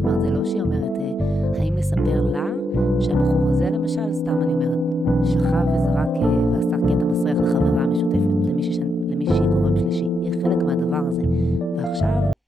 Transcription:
0.03 0.35 F1 medium
0.03 1.13 G3 medium
0.03 1.13 B3 medium
0.03 1.14 E4 medium
0.03 1.15 A4 loud
0.65 0.78 E1 medium
0.83 1.19 E5 medium
1.20 1.51 G1 medium
1.20 1.42 D5 medium
1.43 1.79 C5 medium
1.58 1.97 G1 medium
1.96 2.28 B1 medium
1.96 2.69 G3 medium
1.96 2.70 D4 medium
1.96 2.71 F4 medium
2.00 2.06 A4 medium
2.06 2.75 B4 medium
2.74 3.05 B1 medium
2.74 3.11 G3 medium
2.74 3.11 D4 medium
2.74 3.12 F4 medium
2.74 3.12 B4 medium
3.12 3.62 C2 medium
3.12 4.22 E3 medium
3.12 4.23 C4 medium
3.12 4.23 D4 medium
3.16 4.24 B4 loud
4.28 5.01 E3 medium
4.28 5.02 C4 medium
4.28 5.02 D4 medium
4.28 5.03 B4 medium
5.04 6.02 B1 medium
5.04 6.15 E3 medium
5.04 6.15 C4 medium
5.04 6.16 D4 medium
5.04 5.46 B4 medium
5.45 5.66 G5 medium
5.67 5.83 E5 medium
5.84 6.05 D5 medium
6.07 6.43 C5 medium
6.21 6.53 A#1 medium
6.21 6.78 F3 medium
6.21 6.78 A#3 medium
6.21 6.79 D4 medium
6.21 6.80 A4 loud
6.82 6.96 C2 medium
6.82 7.34 F3 medium
6.82 7.34 A#3 medium
6.82 7.35 D4 medium
6.82 7.36 A4 medium
7.36 7.56 F3 medium
7.36 7.58 A#3 medium
7.36 7.59 D4 medium
7.36 7.60 A4 medium
7.36 muted fingered electric bass stroke soft
7.57 7.73 D2 medium
7.57 9.01 F3 medium
7.57 9.02 A#3 medium
7.57 9.03 D4 medium
7.61 9.03 A4 medium
8.14 8.45 G2 medium
9.27 9.79 G1 loud
9.27 10.38 F3 loud
9.27 10.39 B3 medium
9.27 10.40 E4 medium
9.27 10.40 A4 loud
10.43 11.18 F3 medium
10.43 11.18 B3 medium
10.43 11.19 E4 medium
10.43 11.19 A4 medium
11.24 11.54 E1 medium
11.61 11.83 D5 medium
11.84 12.00 F5 medium
12.00 12.32 G1 medium
12.00 12.22 E5 medium
12.22 12.33 D5 medium

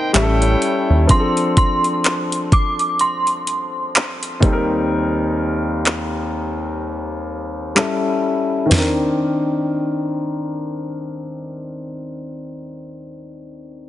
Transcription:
0.00 0.11 D#4 medium
0.00 0.11 A#4 medium
0.00 0.12 A#4 medium
0.00 0.11 D#5 medium
0.00 0.16 F5 medium
0.00 0.11 G5 medium
0.00 0.16 G5 medium
0.00 0.16 A5 medium
0.00 0.16 A#5 medium
0.13 0.55 A1 loud
0.13 1.09 G3 medium
0.13 1.09 C#4 medium
0.13 1.08 E4 medium
0.13 1.10 E4 medium
0.13 0.23 G4 medium
0.13 1.08 A4 medium
0.13 1.08 C#5 medium
0.13 0.40 E5 medium
0.13 1.08 G5 medium
0.13 clap loud
0.13 closed hi-hat medium
0.23 1.14 A4 medium
0.42 1.06 C#5 medium
0.42 closed hi-hat soft
0.62 closed hi-hat medium
0.90 1.07 D#2 medium
1.07 4.38 F3 medium
1.07 4.39 C4 medium
1.07 4.40 D4 medium
1.07 1.57 C6 medium
1.07 kick loud
1.07 closed hi-hat medium
1.13 1.19 G#4 medium
1.20 4.44 A4 medium
1.37 closed hi-hat soft
1.57 2.55 C6 loud
1.57 kick medium
1.57 closed hi-hat medium
1.84 closed hi-hat soft
2.04 clap loud
2.04 closed hi-hat medium
2.32 closed hi-hat medium
2.52 3.02 D6 loud
2.52 kick medium
2.52 closed hi-hat soft
2.79 closed hi-hat soft
2.99 7.72 C6 medium
2.99 closed hi-hat medium
3.27 closed hi-hat soft
3.47 closed hi-hat medium
3.95 clap loud
3.95 closed hi-hat medium
4.23 closed hi-hat soft
4.40 7.71 D#2 medium
4.40 7.72 G3 medium
4.40 7.72 C4 medium
4.40 kick loud
4.40 closed hi-hat medium
4.45 7.73 D#4 medium
4.45 4.52 A4 medium
4.53 7.77 A#4 medium
5.86 clap loud
7.75 8.71 G3 medium
7.75 8.71 C#4 medium
7.75 8.72 E4 medium
7.75 8.72 A4 medium
7.75 clap loud
8.66 11.79 D#3 medium
8.66 11.83 C4 medium
8.71 11.87 D4 medium
8.71 snare medium
8.71 floor tom medium
8.71 open hi-hat medium
8.78 11.91 A#4 medium

